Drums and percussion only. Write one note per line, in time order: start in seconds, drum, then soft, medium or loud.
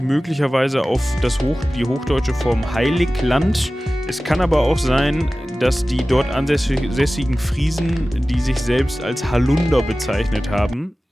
0.84 finger snap medium
0.95 closed hi-hat medium
0.95 crash loud
1.06 closed hi-hat soft
1.18 finger snap soft
1.18 kick loud
1.18 open hi-hat medium
1.20 finger snap soft
1.23 finger snap soft
1.23 open hi-hat medium
1.26 finger snap soft
1.26 closed hi-hat medium
1.32 open hi-hat soft
1.40 snare loud
1.40 closed hi-hat medium
1.62 finger snap medium
1.62 kick loud
1.62 closed hi-hat medium
1.73 closed hi-hat medium
1.85 closed hi-hat medium
1.96 closed hi-hat soft
2.07 finger snap medium
2.07 kick loud
2.07 closed hi-hat medium
2.18 closed hi-hat medium
2.29 closed hi-hat medium
2.35 closed hi-hat soft
2.41 finger snap medium
2.41 snare loud
2.52 kick loud
2.52 closed hi-hat medium
2.63 closed hi-hat medium
2.63 percussion blips medium
2.74 closed hi-hat medium
2.85 finger snap medium
2.85 closed hi-hat soft
2.97 kick loud
2.97 open hi-hat medium
3.08 closed hi-hat medium
3.19 snare loud
3.19 closed hi-hat medium
3.30 finger snap medium
3.42 kick medium
3.42 closed hi-hat medium
3.42 percussion blips medium
3.44 kick medium
3.47 kick medium
3.50 kick medium
3.53 kick medium
3.53 closed hi-hat medium
3.56 kick loud
3.58 kick loud
3.61 finger snap medium
3.61 kick loud
3.61 closed hi-hat medium
3.81 closed hi-hat soft
3.86 kick loud
3.86 open hi-hat medium
4.03 closed hi-hat medium
4.09 finger snap medium
4.20 snare medium
4.20 closed hi-hat soft
4.27 kick loud
4.27 snare medium
4.27 closed hi-hat medium
4.35 snare loud
4.42 closed hi-hat medium
4.53 finger snap medium
4.53 closed hi-hat medium
4.65 closed hi-hat soft
4.76 kick loud
4.76 open hi-hat medium
4.79 open hi-hat medium
4.81 open hi-hat medium
4.84 finger snap medium
4.84 closed hi-hat medium
4.84 open hi-hat soft
4.98 snare loud
4.98 closed hi-hat medium
5.06 closed hi-hat medium
5.13 closed hi-hat medium
5.21 kick loud
5.21 closed hi-hat medium
5.32 finger snap medium
5.32 closed hi-hat medium
5.49 closed hi-hat medium
5.54 closed hi-hat soft
5.65 kick loud
5.65 closed hi-hat medium
5.77 finger snap medium
5.77 closed hi-hat medium
5.88 closed hi-hat medium
5.99 snare loud
5.99 closed hi-hat soft
6.10 finger snap soft
6.10 kick loud
6.10 closed hi-hat medium
6.18 finger snap soft
6.18 closed hi-hat medium
6.18 percussion blips medium
6.25 finger snap soft
6.32 closed hi-hat medium
6.49 closed hi-hat soft
6.55 finger snap medium
6.55 kick loud
6.60 open hi-hat medium
6.66 closed hi-hat soft
6.70 closed hi-hat soft
6.74 snare loud
6.74 closed hi-hat soft
6.77 closed hi-hat medium
7.00 finger snap medium
7.00 kick loud
7.00 closed hi-hat soft
7.00 percussion blips medium
7.03 closed hi-hat soft
7.07 closed hi-hat medium
7.11 closed hi-hat soft
7.18 closed hi-hat soft
7.22 closed hi-hat medium
7.26 closed hi-hat soft
7.33 finger snap medium
7.33 closed hi-hat soft
7.37 closed hi-hat soft
7.41 closed hi-hat soft
7.44 kick loud
7.44 closed hi-hat soft
7.44 open hi-hat medium
7.48 closed hi-hat soft
7.52 kick loud
7.52 closed hi-hat soft
7.56 kick medium
7.56 closed hi-hat medium
7.67 closed hi-hat medium
7.78 finger snap soft
7.78 snare loud
7.82 finger snap soft
7.86 finger snap soft
7.89 finger snap medium
7.89 kick loud
7.89 closed hi-hat medium
7.93 finger snap medium
7.97 finger snap medium
8.12 closed hi-hat medium
8.23 closed hi-hat soft
8.34 finger snap medium
8.34 kick loud
8.40 open hi-hat medium
8.45 closed hi-hat medium
8.56 snare loud
8.56 closed hi-hat medium
8.79 finger snap medium
8.79 kick loud
8.79 closed hi-hat medium
9.01 closed hi-hat medium
9.12 closed hi-hat soft
9.18 closed hi-hat medium
9.24 kick loud
9.35 closed hi-hat medium
9.46 closed hi-hat medium
9.57 finger snap medium
9.57 snare loud
9.57 closed hi-hat soft
9.60 snare medium
9.63 snare medium
9.66 kick loud
9.66 snare medium
9.66 closed hi-hat medium
9.80 closed hi-hat medium
9.80 percussion blips medium
9.91 closed hi-hat medium
10.02 finger snap medium
10.02 closed hi-hat soft
10.13 kick loud
10.13 open hi-hat medium
10.24 closed hi-hat soft
10.28 closed hi-hat soft
10.32 snare loud
10.32 closed hi-hat soft
10.36 closed hi-hat medium
10.47 finger snap medium
10.58 kick loud
10.58 closed hi-hat medium
10.58 percussion blips soft
10.65 closed hi-hat soft
10.65 percussion blips medium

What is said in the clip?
möglicherweise auf das Hoch, die hochdeutsche Form Heiligland. Es kann aber auch sein, dass die dort ansässigen Friesen, die sich selbst als Halunder bezeichnet haben.